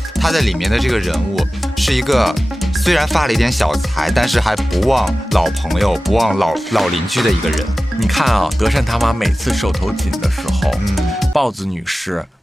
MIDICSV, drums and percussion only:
0, 0, Header, 1, 2, 480
1, 0, Start_track
1, 0, Tempo, 491803
1, 1352, Time_signature, 4, 2, 24, 8
1, 11059, End_track
2, 0, Start_track
2, 0, Title_t, "Drums"
2, 48, Note_on_c, 9, 76, 60
2, 49, Note_on_c, 9, 69, 27
2, 145, Note_off_c, 9, 76, 0
2, 146, Note_off_c, 9, 69, 0
2, 150, Note_on_c, 9, 42, 66
2, 151, Note_on_c, 9, 48, 57
2, 151, Note_on_c, 9, 64, 78
2, 152, Note_off_c, 9, 42, 0
2, 152, Note_on_c, 9, 42, 86
2, 249, Note_off_c, 9, 42, 0
2, 249, Note_off_c, 9, 48, 0
2, 249, Note_off_c, 9, 64, 0
2, 288, Note_on_c, 9, 69, 40
2, 386, Note_off_c, 9, 69, 0
2, 389, Note_on_c, 9, 42, 80
2, 391, Note_on_c, 9, 36, 118
2, 391, Note_on_c, 9, 69, 61
2, 487, Note_off_c, 9, 42, 0
2, 489, Note_off_c, 9, 36, 0
2, 489, Note_off_c, 9, 69, 0
2, 631, Note_on_c, 9, 42, 90
2, 637, Note_off_c, 9, 42, 0
2, 637, Note_on_c, 9, 42, 66
2, 734, Note_off_c, 9, 42, 0
2, 770, Note_on_c, 9, 38, 37
2, 867, Note_off_c, 9, 38, 0
2, 871, Note_on_c, 9, 36, 101
2, 871, Note_on_c, 9, 37, 87
2, 871, Note_on_c, 9, 38, 118
2, 871, Note_on_c, 9, 69, 58
2, 877, Note_on_c, 9, 42, 89
2, 968, Note_off_c, 9, 38, 0
2, 969, Note_off_c, 9, 36, 0
2, 969, Note_off_c, 9, 37, 0
2, 969, Note_off_c, 9, 69, 0
2, 975, Note_off_c, 9, 42, 0
2, 1003, Note_on_c, 9, 38, 49
2, 1008, Note_on_c, 9, 69, 39
2, 1100, Note_off_c, 9, 38, 0
2, 1106, Note_off_c, 9, 69, 0
2, 1109, Note_on_c, 9, 42, 71
2, 1111, Note_off_c, 9, 42, 0
2, 1111, Note_on_c, 9, 42, 90
2, 1112, Note_on_c, 9, 48, 65
2, 1115, Note_on_c, 9, 38, 38
2, 1209, Note_off_c, 9, 42, 0
2, 1209, Note_off_c, 9, 48, 0
2, 1212, Note_off_c, 9, 38, 0
2, 1349, Note_on_c, 9, 42, 78
2, 1351, Note_on_c, 9, 36, 110
2, 1351, Note_on_c, 9, 69, 58
2, 1351, Note_on_c, 9, 76, 62
2, 1447, Note_off_c, 9, 42, 0
2, 1448, Note_off_c, 9, 69, 0
2, 1449, Note_off_c, 9, 36, 0
2, 1449, Note_off_c, 9, 76, 0
2, 1488, Note_on_c, 9, 38, 53
2, 1585, Note_off_c, 9, 38, 0
2, 1590, Note_on_c, 9, 42, 62
2, 1591, Note_off_c, 9, 42, 0
2, 1591, Note_on_c, 9, 42, 84
2, 1688, Note_off_c, 9, 42, 0
2, 1728, Note_on_c, 9, 69, 28
2, 1825, Note_off_c, 9, 69, 0
2, 1831, Note_on_c, 9, 36, 100
2, 1831, Note_on_c, 9, 37, 87
2, 1831, Note_on_c, 9, 69, 63
2, 1833, Note_on_c, 9, 42, 77
2, 1840, Note_on_c, 9, 38, 109
2, 1929, Note_off_c, 9, 36, 0
2, 1929, Note_off_c, 9, 37, 0
2, 1929, Note_off_c, 9, 69, 0
2, 1930, Note_off_c, 9, 42, 0
2, 1937, Note_off_c, 9, 38, 0
2, 1968, Note_on_c, 9, 69, 28
2, 2065, Note_off_c, 9, 69, 0
2, 2070, Note_on_c, 9, 42, 86
2, 2071, Note_on_c, 9, 48, 55
2, 2074, Note_off_c, 9, 42, 0
2, 2074, Note_on_c, 9, 42, 61
2, 2075, Note_on_c, 9, 38, 48
2, 2169, Note_off_c, 9, 48, 0
2, 2172, Note_off_c, 9, 42, 0
2, 2173, Note_off_c, 9, 38, 0
2, 2208, Note_on_c, 9, 69, 42
2, 2305, Note_off_c, 9, 69, 0
2, 2311, Note_on_c, 9, 36, 110
2, 2311, Note_on_c, 9, 48, 71
2, 2311, Note_on_c, 9, 69, 61
2, 2314, Note_on_c, 9, 38, 107
2, 2315, Note_on_c, 9, 42, 75
2, 2408, Note_off_c, 9, 69, 0
2, 2409, Note_off_c, 9, 36, 0
2, 2409, Note_off_c, 9, 48, 0
2, 2411, Note_off_c, 9, 38, 0
2, 2413, Note_off_c, 9, 42, 0
2, 2453, Note_on_c, 9, 38, 45
2, 2551, Note_off_c, 9, 38, 0
2, 2551, Note_on_c, 9, 42, 91
2, 2552, Note_on_c, 9, 64, 75
2, 2553, Note_on_c, 9, 38, 103
2, 2555, Note_off_c, 9, 42, 0
2, 2555, Note_on_c, 9, 42, 79
2, 2649, Note_off_c, 9, 64, 0
2, 2651, Note_off_c, 9, 38, 0
2, 2652, Note_off_c, 9, 42, 0
2, 2686, Note_on_c, 9, 38, 44
2, 2689, Note_on_c, 9, 76, 62
2, 2784, Note_off_c, 9, 38, 0
2, 2785, Note_on_c, 9, 38, 105
2, 2786, Note_off_c, 9, 76, 0
2, 2791, Note_on_c, 9, 36, 95
2, 2791, Note_on_c, 9, 37, 88
2, 2791, Note_on_c, 9, 69, 64
2, 2798, Note_on_c, 9, 42, 79
2, 2882, Note_off_c, 9, 38, 0
2, 2888, Note_off_c, 9, 37, 0
2, 2888, Note_off_c, 9, 69, 0
2, 2889, Note_off_c, 9, 36, 0
2, 2896, Note_off_c, 9, 42, 0
2, 2928, Note_on_c, 9, 69, 40
2, 2930, Note_on_c, 9, 38, 48
2, 3025, Note_off_c, 9, 69, 0
2, 3028, Note_off_c, 9, 38, 0
2, 3031, Note_on_c, 9, 38, 53
2, 3031, Note_on_c, 9, 42, 88
2, 3128, Note_off_c, 9, 42, 0
2, 3129, Note_off_c, 9, 38, 0
2, 3262, Note_on_c, 9, 42, 88
2, 3271, Note_on_c, 9, 36, 102
2, 3271, Note_on_c, 9, 69, 65
2, 3360, Note_off_c, 9, 42, 0
2, 3368, Note_off_c, 9, 69, 0
2, 3369, Note_off_c, 9, 36, 0
2, 3405, Note_on_c, 9, 38, 35
2, 3503, Note_off_c, 9, 38, 0
2, 3509, Note_on_c, 9, 42, 57
2, 3511, Note_off_c, 9, 42, 0
2, 3511, Note_on_c, 9, 42, 84
2, 3609, Note_off_c, 9, 42, 0
2, 3648, Note_on_c, 9, 69, 31
2, 3746, Note_off_c, 9, 69, 0
2, 3751, Note_on_c, 9, 36, 95
2, 3751, Note_on_c, 9, 37, 87
2, 3751, Note_on_c, 9, 42, 87
2, 3751, Note_on_c, 9, 69, 66
2, 3758, Note_on_c, 9, 38, 121
2, 3849, Note_off_c, 9, 36, 0
2, 3849, Note_off_c, 9, 37, 0
2, 3849, Note_off_c, 9, 42, 0
2, 3849, Note_off_c, 9, 69, 0
2, 3855, Note_off_c, 9, 38, 0
2, 3888, Note_on_c, 9, 69, 29
2, 3986, Note_off_c, 9, 69, 0
2, 3988, Note_on_c, 9, 38, 96
2, 3990, Note_on_c, 9, 42, 72
2, 3991, Note_off_c, 9, 42, 0
2, 3991, Note_on_c, 9, 42, 85
2, 3991, Note_on_c, 9, 48, 52
2, 3991, Note_on_c, 9, 64, 81
2, 3991, Note_on_c, 9, 76, 65
2, 4085, Note_off_c, 9, 38, 0
2, 4089, Note_off_c, 9, 42, 0
2, 4089, Note_off_c, 9, 48, 0
2, 4089, Note_off_c, 9, 64, 0
2, 4089, Note_off_c, 9, 76, 0
2, 4128, Note_on_c, 9, 69, 42
2, 4131, Note_on_c, 9, 38, 103
2, 4137, Note_on_c, 9, 42, 82
2, 4226, Note_off_c, 9, 69, 0
2, 4228, Note_off_c, 9, 42, 0
2, 4228, Note_on_c, 9, 42, 90
2, 4229, Note_off_c, 9, 38, 0
2, 4231, Note_on_c, 9, 36, 108
2, 4231, Note_on_c, 9, 69, 65
2, 4326, Note_off_c, 9, 42, 0
2, 4329, Note_off_c, 9, 36, 0
2, 4329, Note_off_c, 9, 69, 0
2, 4458, Note_on_c, 9, 42, 73
2, 4471, Note_off_c, 9, 42, 0
2, 4471, Note_on_c, 9, 42, 86
2, 4473, Note_on_c, 9, 38, 107
2, 4569, Note_off_c, 9, 42, 0
2, 4570, Note_off_c, 9, 38, 0
2, 4603, Note_on_c, 9, 38, 97
2, 4612, Note_on_c, 9, 42, 73
2, 4701, Note_off_c, 9, 38, 0
2, 4707, Note_on_c, 9, 38, 110
2, 4709, Note_off_c, 9, 42, 0
2, 4709, Note_on_c, 9, 42, 70
2, 4711, Note_on_c, 9, 36, 94
2, 4712, Note_on_c, 9, 37, 89
2, 4712, Note_on_c, 9, 69, 62
2, 4804, Note_off_c, 9, 38, 0
2, 4807, Note_off_c, 9, 42, 0
2, 4809, Note_off_c, 9, 36, 0
2, 4809, Note_off_c, 9, 37, 0
2, 4809, Note_off_c, 9, 69, 0
2, 4843, Note_on_c, 9, 38, 112
2, 4847, Note_on_c, 9, 42, 75
2, 4848, Note_on_c, 9, 69, 43
2, 4940, Note_off_c, 9, 38, 0
2, 4945, Note_off_c, 9, 42, 0
2, 4946, Note_off_c, 9, 69, 0
2, 4946, Note_on_c, 9, 38, 39
2, 4951, Note_on_c, 9, 42, 85
2, 4951, Note_on_c, 9, 48, 63
2, 5043, Note_off_c, 9, 38, 0
2, 5049, Note_off_c, 9, 42, 0
2, 5049, Note_off_c, 9, 48, 0
2, 5186, Note_on_c, 9, 42, 90
2, 5191, Note_on_c, 9, 36, 110
2, 5192, Note_on_c, 9, 69, 63
2, 5283, Note_off_c, 9, 42, 0
2, 5289, Note_off_c, 9, 36, 0
2, 5289, Note_off_c, 9, 69, 0
2, 5324, Note_on_c, 9, 38, 53
2, 5328, Note_on_c, 9, 69, 31
2, 5328, Note_on_c, 9, 76, 66
2, 5421, Note_off_c, 9, 38, 0
2, 5425, Note_off_c, 9, 76, 0
2, 5426, Note_off_c, 9, 69, 0
2, 5432, Note_on_c, 9, 42, 88
2, 5433, Note_off_c, 9, 42, 0
2, 5433, Note_on_c, 9, 42, 68
2, 5530, Note_off_c, 9, 42, 0
2, 5569, Note_on_c, 9, 69, 31
2, 5666, Note_off_c, 9, 69, 0
2, 5670, Note_on_c, 9, 42, 78
2, 5671, Note_on_c, 9, 36, 97
2, 5671, Note_on_c, 9, 37, 90
2, 5671, Note_on_c, 9, 38, 122
2, 5671, Note_on_c, 9, 69, 66
2, 5767, Note_off_c, 9, 42, 0
2, 5768, Note_off_c, 9, 38, 0
2, 5769, Note_off_c, 9, 36, 0
2, 5769, Note_off_c, 9, 37, 0
2, 5769, Note_off_c, 9, 69, 0
2, 5809, Note_on_c, 9, 69, 31
2, 5906, Note_off_c, 9, 69, 0
2, 5907, Note_on_c, 9, 42, 66
2, 5911, Note_on_c, 9, 48, 52
2, 5911, Note_on_c, 9, 64, 86
2, 5912, Note_off_c, 9, 42, 0
2, 5912, Note_on_c, 9, 42, 88
2, 6009, Note_off_c, 9, 42, 0
2, 6009, Note_off_c, 9, 48, 0
2, 6009, Note_off_c, 9, 64, 0
2, 6049, Note_on_c, 9, 69, 45
2, 6146, Note_off_c, 9, 69, 0
2, 6632, Note_on_c, 9, 38, 110
2, 6729, Note_off_c, 9, 38, 0
2, 7008, Note_on_c, 9, 38, 72
2, 7106, Note_off_c, 9, 38, 0
2, 7111, Note_on_c, 9, 36, 113
2, 7112, Note_on_c, 9, 69, 66
2, 7117, Note_on_c, 9, 42, 82
2, 7209, Note_off_c, 9, 36, 0
2, 7209, Note_off_c, 9, 69, 0
2, 7214, Note_off_c, 9, 42, 0
2, 7246, Note_on_c, 9, 38, 37
2, 7248, Note_on_c, 9, 48, 68
2, 7248, Note_on_c, 9, 69, 31
2, 7344, Note_off_c, 9, 38, 0
2, 7345, Note_off_c, 9, 48, 0
2, 7346, Note_off_c, 9, 69, 0
2, 7350, Note_on_c, 9, 42, 70
2, 7351, Note_off_c, 9, 42, 0
2, 7351, Note_on_c, 9, 42, 91
2, 7449, Note_off_c, 9, 42, 0
2, 7591, Note_on_c, 9, 36, 115
2, 7591, Note_on_c, 9, 37, 97
2, 7591, Note_on_c, 9, 69, 66
2, 7592, Note_on_c, 9, 42, 81
2, 7597, Note_on_c, 9, 38, 109
2, 7689, Note_off_c, 9, 36, 0
2, 7689, Note_off_c, 9, 37, 0
2, 7689, Note_off_c, 9, 42, 0
2, 7689, Note_off_c, 9, 69, 0
2, 7695, Note_off_c, 9, 38, 0
2, 7728, Note_on_c, 9, 48, 69
2, 7728, Note_on_c, 9, 76, 66
2, 7826, Note_off_c, 9, 48, 0
2, 7826, Note_off_c, 9, 76, 0
2, 7830, Note_on_c, 9, 42, 67
2, 7831, Note_off_c, 9, 42, 0
2, 7831, Note_on_c, 9, 42, 91
2, 7831, Note_on_c, 9, 64, 84
2, 7929, Note_off_c, 9, 42, 0
2, 7929, Note_off_c, 9, 64, 0
2, 7968, Note_on_c, 9, 69, 44
2, 8066, Note_off_c, 9, 69, 0
2, 8067, Note_on_c, 9, 42, 77
2, 8071, Note_on_c, 9, 36, 120
2, 8071, Note_on_c, 9, 69, 68
2, 8164, Note_off_c, 9, 42, 0
2, 8169, Note_off_c, 9, 36, 0
2, 8169, Note_off_c, 9, 69, 0
2, 8311, Note_on_c, 9, 42, 91
2, 8315, Note_off_c, 9, 42, 0
2, 8315, Note_on_c, 9, 42, 68
2, 8413, Note_off_c, 9, 42, 0
2, 8448, Note_on_c, 9, 69, 30
2, 8451, Note_on_c, 9, 38, 34
2, 8546, Note_off_c, 9, 69, 0
2, 8548, Note_off_c, 9, 38, 0
2, 8549, Note_on_c, 9, 38, 104
2, 8551, Note_on_c, 9, 36, 117
2, 8552, Note_on_c, 9, 37, 93
2, 8552, Note_on_c, 9, 69, 67
2, 8554, Note_on_c, 9, 42, 77
2, 8647, Note_off_c, 9, 38, 0
2, 8649, Note_off_c, 9, 36, 0
2, 8649, Note_off_c, 9, 37, 0
2, 8649, Note_off_c, 9, 69, 0
2, 8651, Note_off_c, 9, 42, 0
2, 8685, Note_on_c, 9, 38, 54
2, 8688, Note_on_c, 9, 69, 43
2, 8782, Note_off_c, 9, 38, 0
2, 8786, Note_off_c, 9, 69, 0
2, 8787, Note_on_c, 9, 38, 42
2, 8788, Note_on_c, 9, 42, 66
2, 8791, Note_off_c, 9, 42, 0
2, 8791, Note_on_c, 9, 42, 91
2, 8885, Note_off_c, 9, 38, 0
2, 8889, Note_off_c, 9, 42, 0
2, 9031, Note_on_c, 9, 36, 118
2, 9031, Note_on_c, 9, 42, 83
2, 9031, Note_on_c, 9, 69, 62
2, 9031, Note_on_c, 9, 76, 67
2, 9128, Note_off_c, 9, 42, 0
2, 9129, Note_off_c, 9, 36, 0
2, 9129, Note_off_c, 9, 69, 0
2, 9129, Note_off_c, 9, 76, 0
2, 9168, Note_on_c, 9, 38, 58
2, 9168, Note_on_c, 9, 69, 29
2, 9266, Note_off_c, 9, 38, 0
2, 9266, Note_off_c, 9, 69, 0
2, 9269, Note_on_c, 9, 42, 62
2, 9271, Note_off_c, 9, 42, 0
2, 9271, Note_on_c, 9, 42, 98
2, 9271, Note_on_c, 9, 48, 54
2, 9369, Note_off_c, 9, 42, 0
2, 9369, Note_off_c, 9, 48, 0
2, 9511, Note_on_c, 9, 36, 114
2, 9511, Note_on_c, 9, 37, 101
2, 9511, Note_on_c, 9, 69, 67
2, 9514, Note_on_c, 9, 42, 90
2, 9518, Note_on_c, 9, 38, 124
2, 9609, Note_off_c, 9, 36, 0
2, 9609, Note_off_c, 9, 37, 0
2, 9609, Note_off_c, 9, 69, 0
2, 9612, Note_off_c, 9, 42, 0
2, 9615, Note_off_c, 9, 38, 0
2, 9648, Note_on_c, 9, 48, 71
2, 9746, Note_off_c, 9, 48, 0
2, 9746, Note_on_c, 9, 42, 68
2, 9751, Note_off_c, 9, 42, 0
2, 9751, Note_on_c, 9, 42, 98
2, 9752, Note_on_c, 9, 38, 48
2, 9849, Note_off_c, 9, 42, 0
2, 9850, Note_off_c, 9, 38, 0
2, 9888, Note_on_c, 9, 69, 43
2, 9986, Note_off_c, 9, 69, 0
2, 9991, Note_on_c, 9, 36, 127
2, 9991, Note_on_c, 9, 69, 65
2, 9994, Note_on_c, 9, 46, 73
2, 10089, Note_off_c, 9, 36, 0
2, 10089, Note_off_c, 9, 69, 0
2, 10091, Note_off_c, 9, 46, 0
2, 10126, Note_on_c, 9, 38, 47
2, 10224, Note_off_c, 9, 38, 0
2, 10231, Note_on_c, 9, 42, 97
2, 10231, Note_on_c, 9, 64, 83
2, 10232, Note_off_c, 9, 42, 0
2, 10232, Note_on_c, 9, 42, 68
2, 10329, Note_off_c, 9, 64, 0
2, 10330, Note_off_c, 9, 42, 0
2, 10368, Note_on_c, 9, 36, 68
2, 10368, Note_on_c, 9, 69, 30
2, 10368, Note_on_c, 9, 76, 63
2, 10372, Note_on_c, 9, 38, 53
2, 10465, Note_off_c, 9, 36, 0
2, 10466, Note_off_c, 9, 69, 0
2, 10466, Note_off_c, 9, 76, 0
2, 10468, Note_on_c, 9, 42, 82
2, 10469, Note_off_c, 9, 38, 0
2, 10471, Note_on_c, 9, 36, 114
2, 10471, Note_on_c, 9, 37, 100
2, 10471, Note_on_c, 9, 69, 63
2, 10475, Note_on_c, 9, 38, 122
2, 10565, Note_off_c, 9, 42, 0
2, 10569, Note_off_c, 9, 36, 0
2, 10569, Note_off_c, 9, 37, 0
2, 10569, Note_off_c, 9, 69, 0
2, 10572, Note_off_c, 9, 38, 0
2, 10608, Note_on_c, 9, 69, 43
2, 10609, Note_on_c, 9, 38, 51
2, 10706, Note_off_c, 9, 69, 0
2, 10707, Note_off_c, 9, 38, 0
2, 10707, Note_on_c, 9, 38, 60
2, 10709, Note_on_c, 9, 42, 68
2, 10712, Note_off_c, 9, 42, 0
2, 10712, Note_on_c, 9, 42, 97
2, 10805, Note_off_c, 9, 38, 0
2, 10809, Note_off_c, 9, 42, 0
2, 10948, Note_on_c, 9, 42, 78
2, 10951, Note_on_c, 9, 36, 119
2, 10951, Note_on_c, 9, 69, 59
2, 11046, Note_off_c, 9, 42, 0
2, 11049, Note_off_c, 9, 36, 0
2, 11049, Note_off_c, 9, 69, 0
2, 11059, End_track
0, 0, End_of_file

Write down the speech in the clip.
她在里面的这个人物是一个虽然发了一点小财，但是还不忘老朋友、不忘老老邻居的一个人。你看啊，德善他妈每次手头紧的时候，嗯，豹子女士